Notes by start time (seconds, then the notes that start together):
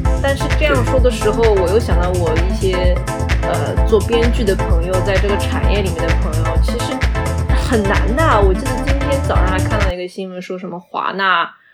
Already playing: C3 E3
0.05 A1 A2 A3 C4 E4 A4, kick, crash, shaker
0.17 E2 B2, closed hi-hat, shaker
0.28 C3, open hi-hat, shaker
0.40 A1 B2 C4 E4 A4, closed hi-hat, shaker
0.51 A2, kick, clap, shaker
0.64 A3, closed hi-hat, shaker
0.75 A1 A2, open hi-hat, shaker
0.87 A2 C4 E4 A4, closed hi-hat, shaker
0.98 A2, kick, shaker
1.10 A3, shaker
1.21 E1 A2 C4 E4 A4, open hi-hat, shaker
1.33 C4, closed hi-hat, shaker
1.44 A2, kick, clap, shaker
1.57 E2 B2 C4 E4 A4, cross-stick, closed hi-hat, shaker
1.67 C3, open hi-hat, shaker
1.80 B2, closed hi-hat, shaker
1.91 A1 A2 C4 E4 A4, kick, shaker
2.03 E2 A3, clap, closed hi-hat, shaker
2.14 A2, open hi-hat, shaker
2.26 A1 A2 C4 E4 A4, closed hi-hat, shaker
2.37 A2, kick, clap, shaker
2.50 A3, closed hi-hat, shaker
2.61 A1 A2, open hi-hat, shaker
2.73 C4 E4 A4, closed hi-hat, shaker
2.84 A2, kick, shaker
2.96 A1 B2, cross-stick, shaker
3.07 C3 C4 E4 A4, open hi-hat, shaker
3.19 E2 B2, closed hi-hat, shaker
3.30 A2, kick, clap, shaker
3.43 A3 C4 E4 A4, closed hi-hat, shaker
3.54 A2, cross-stick, open hi-hat, shaker
3.66 A2, closed hi-hat, shaker
3.77 A1 A2 C4 E4 A4, kick, shaker
3.89 E2 A3, closed hi-hat, shaker
4.00 A2, open hi-hat, shaker
4.12 A1 C4 E4 A4, closed hi-hat, shaker
4.23 A2, kick, clap, shaker
4.36 B2, closed hi-hat, shaker
4.47 A1 C3, open hi-hat, shaker
4.59 B2 C4 E4 A4, closed hi-hat, shaker
4.70 A2, kick, shaker
4.82 A3, shaker
4.93 E1 A2 C4 E4 A4, open hi-hat, shaker
5.06 A2, closed hi-hat, shaker
5.16 A2, kick, clap, shaker
5.29 E2 A3 C4 E4 A4, cross-stick, closed hi-hat, shaker
5.40 A2, open hi-hat, shaker
5.52 C4, closed hi-hat, shaker
5.63 A1 A2 C4 E4 A4, kick, shaker
5.75 E2 B2, clap, closed hi-hat, shaker
5.86 C3, open hi-hat, shaker
5.99 A1 B2 C4 E4 A4, closed hi-hat, shaker
6.09 A2, kick, clap, shaker
6.22 A3, closed hi-hat, shaker
6.33 A1 A2, open hi-hat, shaker
6.45 A2 C4 E4 A4, closed hi-hat, shaker
6.56 A2, kick, shaker
6.68 A1 A3, cross-stick, shaker
6.79 A2 C4 E4 A4, open hi-hat, shaker
6.91 C4, cross-stick, closed hi-hat, shaker
7.02 A2, kick, clap, shaker
7.15 E2 B2 C4 E4 A4, closed hi-hat, shaker
7.26 C3, cross-stick, open hi-hat, shaker
7.38 B2, closed hi-hat, shaker
7.49 A1 A2 C4 D4 E4 A4, kick, shaker
7.61 E2 B2, closed hi-hat, shaker
7.72 C3, open hi-hat, shaker
7.85 A1 B2 C4 E4 A4, closed hi-hat, shaker
7.95 A2, kick, clap, shaker
8.08 A3, closed hi-hat, shaker
8.19 A1 A2, open hi-hat, shaker
8.31 A2 C4 E4 A4, closed hi-hat, shaker
8.42 A2, kick, shaker
8.55 A3, shaker
8.65 E1 A2 C4 E4 A4, open hi-hat, shaker
8.77 C4, closed hi-hat, shaker
8.88 A2, kick, clap, shaker
9.01 E2 B2 C4 E4 A4, cross-stick, closed hi-hat, shaker
9.12 C3, open hi-hat, shaker
9.24 B2, closed hi-hat, shaker
9.35 A1 A2 C4 E4 A4, kick, shaker
9.47 E2 A3, clap, closed hi-hat, shaker
9.59 A2, open hi-hat, shaker
9.71 A1 A2 C4 E4 A4, closed hi-hat, shaker
9.81 A2, kick, clap, shaker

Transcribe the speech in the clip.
但是这样说的时候，我又想到我一些呃做编剧的朋友，在这个产业里面的朋友，其实。很难的，我记得今天早上还看到一个新闻，说什么华纳